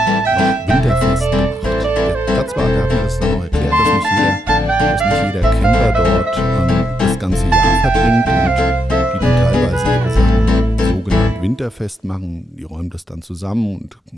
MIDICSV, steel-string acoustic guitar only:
0, 0, Header, 1, 2, 480
1, 0, Start_track
1, 0, Key_signature, 0, "minor"
1, 0, Tempo, 315457
1, 1047, Time_signature, 3, 2, 24, 8
1, 19253, End_track
2, 0, Start_track
2, 0, Title_t, "Steel-string acoustic guitar"
2, 0, Program_c, 0, 25
2, 95, Note_on_c, 0, 52, 81
2, 97, Note_on_c, 0, 55, 78
2, 106, Note_on_c, 0, 60, 87
2, 110, Note_on_c, 0, 64, 84
2, 114, Note_on_c, 0, 69, 83
2, 257, Note_off_c, 0, 52, 0
2, 258, Note_off_c, 0, 55, 0
2, 263, Note_off_c, 0, 60, 0
2, 265, Note_off_c, 0, 64, 0
2, 267, Note_off_c, 0, 69, 0
2, 578, Note_on_c, 0, 52, 84
2, 582, Note_on_c, 0, 55, 84
2, 588, Note_on_c, 0, 64, 87
2, 591, Note_on_c, 0, 60, 89
2, 596, Note_on_c, 0, 69, 100
2, 738, Note_off_c, 0, 52, 0
2, 740, Note_off_c, 0, 55, 0
2, 743, Note_off_c, 0, 64, 0
2, 745, Note_off_c, 0, 60, 0
2, 747, Note_off_c, 0, 69, 0
2, 1049, Note_on_c, 0, 52, 59
2, 1052, Note_on_c, 0, 55, 63
2, 1052, Note_on_c, 0, 60, 66
2, 1060, Note_on_c, 0, 64, 72
2, 1067, Note_on_c, 0, 69, 79
2, 1353, Note_off_c, 0, 52, 0
2, 1354, Note_off_c, 0, 55, 0
2, 1354, Note_off_c, 0, 60, 0
2, 1358, Note_off_c, 0, 64, 0
2, 1361, Note_off_c, 0, 69, 0
2, 1534, Note_on_c, 0, 52, 82
2, 1534, Note_on_c, 0, 55, 79
2, 1540, Note_on_c, 0, 60, 92
2, 1540, Note_on_c, 0, 64, 87
2, 1546, Note_on_c, 0, 69, 91
2, 1695, Note_off_c, 0, 52, 0
2, 1695, Note_off_c, 0, 55, 0
2, 1698, Note_off_c, 0, 60, 0
2, 1698, Note_off_c, 0, 64, 0
2, 1701, Note_off_c, 0, 69, 0
2, 2009, Note_on_c, 0, 52, 80
2, 2010, Note_on_c, 0, 60, 85
2, 2012, Note_on_c, 0, 55, 84
2, 2018, Note_on_c, 0, 69, 87
2, 2020, Note_on_c, 0, 64, 85
2, 2172, Note_off_c, 0, 52, 0
2, 2173, Note_off_c, 0, 60, 0
2, 2174, Note_off_c, 0, 55, 0
2, 2177, Note_off_c, 0, 69, 0
2, 2178, Note_off_c, 0, 64, 0
2, 2496, Note_on_c, 0, 52, 66
2, 2497, Note_on_c, 0, 55, 66
2, 2504, Note_on_c, 0, 60, 67
2, 2506, Note_on_c, 0, 64, 70
2, 2515, Note_on_c, 0, 69, 75
2, 2795, Note_off_c, 0, 52, 0
2, 2795, Note_off_c, 0, 55, 0
2, 2799, Note_off_c, 0, 60, 0
2, 2800, Note_off_c, 0, 64, 0
2, 2805, Note_off_c, 0, 69, 0
2, 2977, Note_on_c, 0, 52, 86
2, 2984, Note_on_c, 0, 60, 92
2, 2986, Note_on_c, 0, 55, 78
2, 2987, Note_on_c, 0, 64, 90
2, 2993, Note_on_c, 0, 69, 87
2, 3136, Note_off_c, 0, 52, 0
2, 3139, Note_off_c, 0, 60, 0
2, 3140, Note_off_c, 0, 55, 0
2, 3141, Note_off_c, 0, 64, 0
2, 3144, Note_off_c, 0, 69, 0
2, 3456, Note_on_c, 0, 52, 91
2, 3461, Note_on_c, 0, 55, 82
2, 3461, Note_on_c, 0, 64, 91
2, 3466, Note_on_c, 0, 60, 83
2, 3470, Note_on_c, 0, 69, 95
2, 3615, Note_off_c, 0, 52, 0
2, 3618, Note_off_c, 0, 55, 0
2, 3618, Note_off_c, 0, 64, 0
2, 3620, Note_off_c, 0, 60, 0
2, 3622, Note_off_c, 0, 69, 0
2, 3929, Note_on_c, 0, 52, 67
2, 3931, Note_on_c, 0, 55, 62
2, 3938, Note_on_c, 0, 60, 65
2, 3945, Note_on_c, 0, 64, 71
2, 3945, Note_on_c, 0, 69, 71
2, 4231, Note_off_c, 0, 52, 0
2, 4232, Note_off_c, 0, 55, 0
2, 4236, Note_off_c, 0, 60, 0
2, 4239, Note_off_c, 0, 64, 0
2, 4239, Note_off_c, 0, 69, 0
2, 4407, Note_on_c, 0, 52, 76
2, 4412, Note_on_c, 0, 60, 79
2, 4416, Note_on_c, 0, 55, 85
2, 4418, Note_on_c, 0, 64, 92
2, 4424, Note_on_c, 0, 69, 87
2, 4571, Note_off_c, 0, 52, 0
2, 4573, Note_off_c, 0, 60, 0
2, 4575, Note_off_c, 0, 55, 0
2, 4576, Note_off_c, 0, 64, 0
2, 4579, Note_off_c, 0, 69, 0
2, 4889, Note_on_c, 0, 52, 86
2, 4893, Note_on_c, 0, 55, 81
2, 4893, Note_on_c, 0, 60, 85
2, 4900, Note_on_c, 0, 64, 82
2, 4902, Note_on_c, 0, 69, 101
2, 5052, Note_off_c, 0, 52, 0
2, 5053, Note_off_c, 0, 60, 0
2, 5054, Note_off_c, 0, 55, 0
2, 5057, Note_off_c, 0, 64, 0
2, 5058, Note_off_c, 0, 69, 0
2, 5368, Note_on_c, 0, 50, 65
2, 5373, Note_on_c, 0, 53, 62
2, 5377, Note_on_c, 0, 60, 67
2, 5385, Note_on_c, 0, 62, 63
2, 5386, Note_on_c, 0, 69, 79
2, 5670, Note_off_c, 0, 50, 0
2, 5673, Note_off_c, 0, 53, 0
2, 5675, Note_off_c, 0, 60, 0
2, 5679, Note_off_c, 0, 62, 0
2, 5679, Note_off_c, 0, 69, 0
2, 5849, Note_on_c, 0, 50, 89
2, 5853, Note_on_c, 0, 53, 89
2, 5860, Note_on_c, 0, 60, 79
2, 5862, Note_on_c, 0, 62, 83
2, 5865, Note_on_c, 0, 69, 95
2, 6011, Note_off_c, 0, 50, 0
2, 6013, Note_off_c, 0, 53, 0
2, 6017, Note_off_c, 0, 60, 0
2, 6018, Note_off_c, 0, 62, 0
2, 6019, Note_off_c, 0, 69, 0
2, 6337, Note_on_c, 0, 53, 83
2, 6341, Note_on_c, 0, 50, 80
2, 6343, Note_on_c, 0, 60, 98
2, 6351, Note_on_c, 0, 69, 91
2, 6354, Note_on_c, 0, 62, 87
2, 6495, Note_off_c, 0, 53, 0
2, 6497, Note_off_c, 0, 50, 0
2, 6498, Note_off_c, 0, 60, 0
2, 6502, Note_off_c, 0, 69, 0
2, 6503, Note_off_c, 0, 62, 0
2, 6814, Note_on_c, 0, 50, 60
2, 6814, Note_on_c, 0, 53, 68
2, 6820, Note_on_c, 0, 60, 67
2, 6827, Note_on_c, 0, 62, 77
2, 6833, Note_on_c, 0, 69, 68
2, 7113, Note_off_c, 0, 50, 0
2, 7113, Note_off_c, 0, 53, 0
2, 7116, Note_off_c, 0, 60, 0
2, 7119, Note_off_c, 0, 62, 0
2, 7123, Note_off_c, 0, 69, 0
2, 7294, Note_on_c, 0, 50, 82
2, 7296, Note_on_c, 0, 53, 91
2, 7300, Note_on_c, 0, 60, 82
2, 7305, Note_on_c, 0, 69, 91
2, 7306, Note_on_c, 0, 62, 84
2, 7454, Note_off_c, 0, 50, 0
2, 7455, Note_off_c, 0, 53, 0
2, 7456, Note_off_c, 0, 60, 0
2, 7459, Note_off_c, 0, 62, 0
2, 7459, Note_off_c, 0, 69, 0
2, 7761, Note_on_c, 0, 50, 80
2, 7765, Note_on_c, 0, 53, 86
2, 7772, Note_on_c, 0, 62, 95
2, 7773, Note_on_c, 0, 60, 89
2, 7775, Note_on_c, 0, 69, 98
2, 7927, Note_off_c, 0, 50, 0
2, 7929, Note_off_c, 0, 53, 0
2, 7933, Note_off_c, 0, 60, 0
2, 7933, Note_off_c, 0, 62, 0
2, 7934, Note_off_c, 0, 69, 0
2, 8251, Note_on_c, 0, 52, 62
2, 8259, Note_on_c, 0, 60, 65
2, 8260, Note_on_c, 0, 55, 62
2, 8264, Note_on_c, 0, 64, 69
2, 8270, Note_on_c, 0, 69, 73
2, 8552, Note_off_c, 0, 52, 0
2, 8556, Note_off_c, 0, 55, 0
2, 8556, Note_off_c, 0, 60, 0
2, 8558, Note_off_c, 0, 64, 0
2, 8561, Note_off_c, 0, 69, 0
2, 8719, Note_on_c, 0, 52, 78
2, 8723, Note_on_c, 0, 55, 87
2, 8729, Note_on_c, 0, 60, 89
2, 8731, Note_on_c, 0, 69, 90
2, 8734, Note_on_c, 0, 64, 96
2, 8886, Note_off_c, 0, 52, 0
2, 8888, Note_off_c, 0, 55, 0
2, 8891, Note_off_c, 0, 60, 0
2, 8892, Note_off_c, 0, 69, 0
2, 8894, Note_off_c, 0, 64, 0
2, 9197, Note_on_c, 0, 52, 80
2, 9203, Note_on_c, 0, 60, 84
2, 9205, Note_on_c, 0, 55, 88
2, 9208, Note_on_c, 0, 69, 85
2, 9212, Note_on_c, 0, 64, 86
2, 9365, Note_off_c, 0, 52, 0
2, 9368, Note_off_c, 0, 60, 0
2, 9369, Note_off_c, 0, 55, 0
2, 9370, Note_off_c, 0, 69, 0
2, 9373, Note_off_c, 0, 64, 0
2, 9678, Note_on_c, 0, 52, 61
2, 9683, Note_on_c, 0, 55, 66
2, 9685, Note_on_c, 0, 60, 74
2, 9686, Note_on_c, 0, 64, 68
2, 9693, Note_on_c, 0, 69, 74
2, 9985, Note_off_c, 0, 52, 0
2, 9987, Note_off_c, 0, 55, 0
2, 9989, Note_off_c, 0, 60, 0
2, 9989, Note_off_c, 0, 64, 0
2, 9993, Note_off_c, 0, 69, 0
2, 10170, Note_on_c, 0, 52, 81
2, 10173, Note_on_c, 0, 55, 80
2, 10173, Note_on_c, 0, 60, 89
2, 10181, Note_on_c, 0, 64, 82
2, 10186, Note_on_c, 0, 69, 84
2, 10332, Note_off_c, 0, 52, 0
2, 10333, Note_off_c, 0, 55, 0
2, 10333, Note_off_c, 0, 60, 0
2, 10337, Note_off_c, 0, 64, 0
2, 10340, Note_off_c, 0, 69, 0
2, 10640, Note_on_c, 0, 52, 91
2, 10647, Note_on_c, 0, 55, 93
2, 10648, Note_on_c, 0, 60, 89
2, 10653, Note_on_c, 0, 64, 83
2, 10658, Note_on_c, 0, 69, 85
2, 10807, Note_off_c, 0, 52, 0
2, 10810, Note_off_c, 0, 55, 0
2, 10811, Note_off_c, 0, 60, 0
2, 10813, Note_off_c, 0, 64, 0
2, 10816, Note_off_c, 0, 69, 0
2, 11130, Note_on_c, 0, 53, 60
2, 11135, Note_on_c, 0, 60, 73
2, 11141, Note_on_c, 0, 69, 69
2, 11143, Note_on_c, 0, 64, 66
2, 11431, Note_off_c, 0, 53, 0
2, 11434, Note_off_c, 0, 60, 0
2, 11437, Note_off_c, 0, 69, 0
2, 11438, Note_off_c, 0, 64, 0
2, 11599, Note_on_c, 0, 53, 80
2, 11606, Note_on_c, 0, 60, 79
2, 11615, Note_on_c, 0, 69, 88
2, 11616, Note_on_c, 0, 64, 93
2, 11766, Note_off_c, 0, 53, 0
2, 11770, Note_off_c, 0, 60, 0
2, 11774, Note_off_c, 0, 69, 0
2, 11775, Note_off_c, 0, 64, 0
2, 12082, Note_on_c, 0, 53, 88
2, 12089, Note_on_c, 0, 60, 90
2, 12095, Note_on_c, 0, 64, 91
2, 12100, Note_on_c, 0, 69, 93
2, 12248, Note_off_c, 0, 53, 0
2, 12251, Note_off_c, 0, 60, 0
2, 12254, Note_off_c, 0, 64, 0
2, 12257, Note_off_c, 0, 69, 0
2, 12567, Note_on_c, 0, 53, 68
2, 12570, Note_on_c, 0, 60, 76
2, 12577, Note_on_c, 0, 64, 66
2, 12582, Note_on_c, 0, 69, 71
2, 12870, Note_off_c, 0, 53, 0
2, 12872, Note_off_c, 0, 60, 0
2, 12875, Note_off_c, 0, 64, 0
2, 12878, Note_off_c, 0, 69, 0
2, 13043, Note_on_c, 0, 53, 83
2, 13050, Note_on_c, 0, 64, 94
2, 13052, Note_on_c, 0, 60, 84
2, 13057, Note_on_c, 0, 69, 96
2, 13208, Note_off_c, 0, 53, 0
2, 13212, Note_off_c, 0, 64, 0
2, 13213, Note_off_c, 0, 60, 0
2, 13215, Note_off_c, 0, 69, 0
2, 13537, Note_on_c, 0, 53, 82
2, 13539, Note_on_c, 0, 60, 83
2, 13546, Note_on_c, 0, 64, 94
2, 13554, Note_on_c, 0, 69, 94
2, 13695, Note_off_c, 0, 53, 0
2, 13696, Note_off_c, 0, 60, 0
2, 13700, Note_off_c, 0, 64, 0
2, 13704, Note_off_c, 0, 69, 0
2, 14022, Note_on_c, 0, 52, 68
2, 14025, Note_on_c, 0, 59, 76
2, 14031, Note_on_c, 0, 62, 72
2, 14034, Note_on_c, 0, 68, 74
2, 14318, Note_off_c, 0, 52, 0
2, 14319, Note_off_c, 0, 59, 0
2, 14322, Note_off_c, 0, 62, 0
2, 14324, Note_off_c, 0, 68, 0
2, 14500, Note_on_c, 0, 52, 83
2, 14510, Note_on_c, 0, 59, 86
2, 14512, Note_on_c, 0, 62, 84
2, 14521, Note_on_c, 0, 68, 89
2, 14657, Note_off_c, 0, 52, 0
2, 14662, Note_off_c, 0, 59, 0
2, 14663, Note_off_c, 0, 62, 0
2, 14668, Note_off_c, 0, 68, 0
2, 14987, Note_on_c, 0, 52, 84
2, 14991, Note_on_c, 0, 59, 87
2, 14998, Note_on_c, 0, 62, 94
2, 14999, Note_on_c, 0, 68, 100
2, 15141, Note_off_c, 0, 52, 0
2, 15143, Note_off_c, 0, 59, 0
2, 15146, Note_off_c, 0, 62, 0
2, 15147, Note_off_c, 0, 68, 0
2, 15459, Note_on_c, 0, 52, 69
2, 15460, Note_on_c, 0, 55, 73
2, 15466, Note_on_c, 0, 60, 70
2, 15470, Note_on_c, 0, 64, 69
2, 15476, Note_on_c, 0, 69, 80
2, 15756, Note_off_c, 0, 52, 0
2, 15757, Note_off_c, 0, 55, 0
2, 15760, Note_off_c, 0, 60, 0
2, 15762, Note_off_c, 0, 64, 0
2, 15765, Note_off_c, 0, 69, 0
2, 15933, Note_on_c, 0, 52, 79
2, 15937, Note_on_c, 0, 55, 84
2, 15937, Note_on_c, 0, 60, 83
2, 15948, Note_on_c, 0, 64, 83
2, 15949, Note_on_c, 0, 69, 92
2, 16094, Note_off_c, 0, 52, 0
2, 16096, Note_off_c, 0, 55, 0
2, 16096, Note_off_c, 0, 60, 0
2, 16101, Note_off_c, 0, 64, 0
2, 16102, Note_off_c, 0, 69, 0
2, 16404, Note_on_c, 0, 52, 85
2, 16406, Note_on_c, 0, 55, 79
2, 16412, Note_on_c, 0, 60, 84
2, 16415, Note_on_c, 0, 64, 96
2, 16421, Note_on_c, 0, 69, 90
2, 16570, Note_off_c, 0, 52, 0
2, 16571, Note_off_c, 0, 55, 0
2, 16574, Note_off_c, 0, 60, 0
2, 16576, Note_off_c, 0, 64, 0
2, 16578, Note_off_c, 0, 69, 0
2, 16886, Note_on_c, 0, 45, 82
2, 16898, Note_on_c, 0, 52, 90
2, 16903, Note_on_c, 0, 55, 80
2, 16905, Note_on_c, 0, 60, 85
2, 16909, Note_on_c, 0, 64, 96
2, 16918, Note_on_c, 0, 69, 91
2, 17118, Note_off_c, 0, 45, 0
2, 17124, Note_off_c, 0, 52, 0
2, 17126, Note_off_c, 0, 55, 0
2, 17127, Note_off_c, 0, 60, 0
2, 17130, Note_off_c, 0, 64, 0
2, 17134, Note_off_c, 0, 69, 0
2, 19253, End_track
0, 0, End_of_file